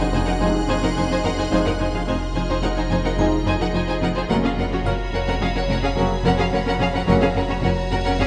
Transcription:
Already playing: F1 G#4 D#5 F#5 G#5 C6 F#6, impact
0.13 F1 F2 D#4 C5 G#5
0.26 F2 D#4 A#4 F#5
0.40 F1 F2 C3 F3 G#3 D#4 C5 G#5
0.68 F1 F2 D#4 C5 G#5
0.82 F2 D#4 A#4 F#5
0.96 F1 F2 D#4 C5 G#5
1.10 F2 D#4 C5 G#5
1.24 F1 F2 D#4 A#4 F#5
1.37 F2 D#4 C5 G#5
1.50 F1 F2 C3 F3 G#3 D#4 F4 G#4 C5 D#5 G#5
1.65 F2 D#4 A#4 F#5
1.79 F1 F2 D#4 C5 G#5
1.93 F2 D#4 G#4 F5
2.07 F1 F2 D#4 C5 G#5
2.26 F6
2.35 F1 F2 D#4 C5 G#5
2.49 F2 D#4 C5 G#5
2.62 F1 F2 D#4 A#4 F#5
2.76 F2 D#4 C5 G#5
2.90 F1 F2 D#4 C5 G#5
3.04 F2 D#4 A#4 F#5
3.17 F1 F2 C3 F3 G#3 D#4 G#4 C5 G#5 A#5
3.45 F1 F2 D#4 C5 G#5
3.60 F2 D#4 A#4 F#5
3.73 F1 F2 D#4 C5 G#5
3.88 F2 D#4 C5 G#5
4.01 F1 F2 D#4 A#4 F#5
4.14 F2 D#4 C5 G#5
4.29 F1 F2 C#3 F#3 A#3 C#4 F#4 A#4 C#5 F#5 A#5 B5
4.43 F2 C#4 G#4 F5
4.56 F1 F2 C#4 A#4 F#5
4.71 F2 C#4 F#4 C#5
4.84 F1 F2 C#4 A#4 F5 F#5 F6
5.12 F1 F2 C#4 A#4 F#5
5.27 F2 C#4 A#4 F#5
5.40 F1 F2 C#4 G#4 F5
5.55 F2 C#4 A#4 F#5
5.68 F1 F2 C#4 A#4 F#5
5.82 F2 C#4 G#4 F5
5.95 F1 F2 C#3 F#3 A#3 C#4 A#4 F#5
6.24 F1 F2 C#4 A#4 F#5
6.38 F2 C#4 G#4 F5
6.52 F1 F2 C#4 A#4 F#5
6.66 F2 C#4 A#4 F#5
6.79 F1 F2 C#4 G#4 F5
6.93 F2 C#4 A#4 F#5
7.06 F1 F2 C#3 F#3 A#3 C#4 F#4 A#4 C#5 F#5
7.21 F2 C#4 G#4 F5
7.35 F1 F2 C#4 A#4 F#5
7.49 F2 C#4 F#4 C#5
7.63 F1 F2 C#4 A#4 F#5
7.82 A#5
7.91 F1 F2 C#4 A#4 F#5
8.04 F2 C#4 A#4 F#5
8.18 F1 F2 C#4 G#4 F5

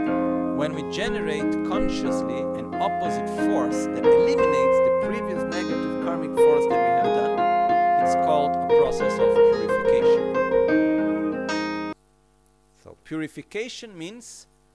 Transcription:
Already playing: G#3 C4 D#4 F4
0.06 F2
0.73 G#4
1.05 G#3
1.39 D#4
1.73 C4
2.05 F2
2.72 F4
3.05 G#3
3.38 D#4
3.70 C4
4.03 F2 A#4
4.38 C5
5.02 G#3
5.36 C4
5.52 D#4
5.69 C4
6.01 F2
6.37 A#4
6.70 F4
7.01 G#3 G#4
7.37 F4
7.69 F4
8.00 F2
8.69 A#4
8.85 G#4
9.00 G#3 C5
9.19 A#4
9.36 A#4
9.52 G#4
9.69 C5
9.85 A#4
9.99 F2 A#4
10.17 G#4
10.34 C5
10.51 A#4
10.68 D#4
10.98 G#3
11.32 C4
11.49 D#4

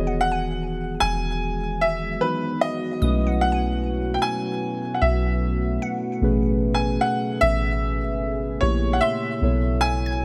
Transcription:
Already playing: E1 D#3 E3 F#3 G#3 B3 F#4 G#4 C#5 D#5
0.07 F#5
0.21 F#5
0.32 G#5
1.00 E1 G#5
1.81 E5
2.21 E3 B3 D#4 F#4 B4
2.61 D#5
3.01 B1 B2 A3 B3 C#4 E4 B4 D#6
3.27 F#5
3.41 F#5
3.52 G#5
4.14 G5
4.22 G#5
4.94 F#5
5.02 B1 E5
5.82 F#5
6.21 A1 B2 C#3 A3 C#4 G#4 B4
6.75 G#5
7.01 F#5
7.41 A1 E5
8.02 G#1
8.61 A#1 A#2 E3 A#3 E4 G4 C#5
8.93 F#5
9.01 E5 C6
9.41 B1 B2 A3 B3 E4 F#4 A4 C#5
9.81 G#5 E6
10.06 G#6

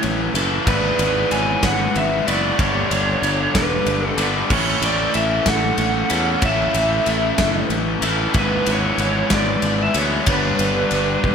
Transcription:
Already playing: A2 E3 A3 C#4 E4
0.03 A1 C#4 B4, ride
0.34 F#1 A2 E3 A3 C#4 E4 A4, ride
0.66 G#1 G#2 E3 G#3 B3 E4 B4 D5, kick, ride
0.99 G#1 G#3, ride
1.31 G#1 B3 C#5 G#5, ride
1.63 G#1 G#3 B4 F#5, kick, snare, ride
1.95 G#1 B3 E5, ride
2.27 F#1 G#2 E3 G#3 B3 E4 B4 D5 C#6, ride
2.58 G1 G2 D3 G3 B3 D4 C#5, kick, ride
2.91 G1 G3 D4, ride
3.22 G1 D4 A4, ride
3.54 E1 G3 B4, kick, snare, ride
3.86 G1 D4 B4, ride
4.05 A4
4.17 G1 G2 D3 G3 B3 D4 B4, ride
4.50 A1 A2 E3 A3 C#4 E4 C#5 C#6, kick, crash
4.82 A1 A3 D5, ride
5.14 A1 C#4 B4 E5, ride
5.46 A1 A3 A4 F#5, kick, snare, ride
5.78 A1 C#4, ride
6.10 E2 A2 E3 A3 C#4 E4 A4 C#5, ride
6.42 A1 A2 E3 A3 C#4 E5, kick, ride
6.46 E4
6.74 A1 A3 E5, ride
7.06 A1 C#4 A4, ride
7.38 F#1 A3, kick, snare, ride
7.70 A1 C#4 B4, ride
8.02 A1 E3 A3 C#4 E4 A4, ride
8.06 A2
8.34 G#1 G#2 E3 G#3 B3 D4 E4, kick, ride
8.39 B4
8.66 G#1 G#3, ride
8.71 C#5
8.98 G#1 B3 C#5, ride
9.30 G#1 G#3 B4 D5, kick, snare, ride
9.62 G#1 B3, ride
9.83 E5
9.94 D2 G#2 E3 G#3 B3 E4 G#4 C#5, ride
10.26 G1 G2 D3 G3 B3 B4, kick, ride
10.30 D4
10.59 G1 G3 D5, ride
10.91 G1 B3 A4, ride
11.24 E1 G3, kick

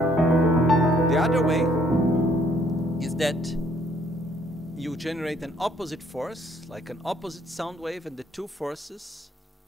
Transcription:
Already playing: E2 B2 D4 G4 B4 E5 G5
0.04 G4
0.17 E2 D#5
0.30 D#4 B4
0.43 A4
0.56 B2 D#4
0.69 A5
0.84 D#4 D#5
0.98 B4
1.12 D#4 A4
1.28 B4
1.43 D#4 D#5
1.59 C4 B4
1.75 D#4 A4
1.90 E1 B1 E3 G3 B3 E4

